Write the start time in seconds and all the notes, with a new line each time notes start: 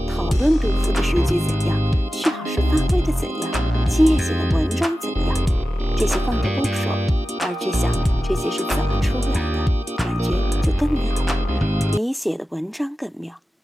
Already playing: D#1 A#3 D4 F4 G4 A#4 G5 D6 D#6
0.31 F1 G#3 C4 D#4 G4 F5 C6 D#6, kick, closed hi-hat, crash
0.64 F1 G#3 C4 D#4 G4
0.84 cross-stick, closed hi-hat
0.96 clap, closed hi-hat
1.16 C2 G#3 C4 D#4 G4, cross-stick
1.28 G#1 G#3 C4 D#4 G4
1.48 G#1, closed hi-hat
1.60 closed hi-hat
1.93 kick
2.13 G#3 C4 D#4 G4, closed hi-hat
2.25 clap, closed hi-hat
2.45 G#3 C4 D#4 G#4
2.57 C2 G#3 C4 D#4 G4, cross-stick
2.77 F1, closed hi-hat
2.89 G#3 C4 D#4 G4, kick, closed hi-hat
3.22 G#3 C4 D#4 G4
3.42 cross-stick, closed hi-hat
3.54 A#1, clap, closed hi-hat
3.74 G#3 C4 D#4 G4, cross-stick
3.86 G#3 C4 D#4 G4, kick
4.06 closed hi-hat
4.18 F2, closed hi-hat
4.51 kick
4.71 G#3 C4 D#4 G4, closed hi-hat
4.83 clap, closed hi-hat
5.03 G#3 C4 D#4 G#4
5.15 F1 G#3 C4 D#4 G4
5.36 F1, cross-stick, closed hi-hat
5.47 D#1 A#3 D4 F4 G4 A#4 G5 D6, kick, closed hi-hat
5.80 D#1 A#3 D4 F4 G4
6.00 cross-stick, closed hi-hat
6.12 clap, closed hi-hat
6.32 A#1 A#3 D4 F4 G4, cross-stick
6.44 G2 A#3 D4 F4 G4
6.64 G2, closed hi-hat
6.76 closed hi-hat
7.09 kick
7.29 A#3 D4 F4 G4, closed hi-hat
7.41 clap, closed hi-hat
7.61 A#3 D4 F4 A#4
7.73 A#1 A#3 D4 F4 G4, cross-stick
7.93 D#1, closed hi-hat
8.05 A#3 D4 F4 G4, kick, closed hi-hat
8.38 A#3 D4 F4 G4
8.58 cross-stick, closed hi-hat
8.70 G1, clap, closed hi-hat
8.90 A#3 D4 F4 G4, cross-stick
9.02 A#3 D4 F4 G4, kick
9.23 closed hi-hat
9.35 D#2, closed hi-hat
9.67 kick
9.87 A#3 D4 F4 G4, closed hi-hat
9.99 A#1, clap, closed hi-hat
10.20 A#3 D4 F4 A#4
10.31 G1 A#3 D4 F4 G4
10.52 cross-stick, closed hi-hat
10.64 F1 G#3 C4 D#4 G4 F5 C6, kick, closed hi-hat
10.96 F1 G#3 C4 D#4 G4
11.16 cross-stick, closed hi-hat
11.28 clap, closed hi-hat
11.49 C2 G#3 C4 D#4 G4, cross-stick
11.61 G#1 G#3 C4 D#4 G4
11.81 G#1, closed hi-hat
11.93 closed hi-hat